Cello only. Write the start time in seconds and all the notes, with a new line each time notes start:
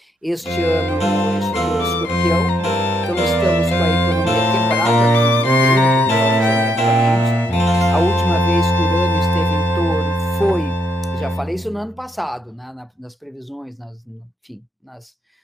0.45 F2
1.01 G2
1.54 E2
2.08 F2
2.62 G2
3.17 E2
3.71 F2
4.27 A2
4.85 A#2
5.46 C3
6.10 A2
6.78 A#2
7.52 F2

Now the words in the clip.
este ano no eixo touro-escorpião, então estamos com a economia quebrada no mundo inteiro, quer dizer, falando genericamente, a última vez que Urano esteve em touro foi, e já falei isso no ano passado, né, nas previsões, nas, enfim, nas,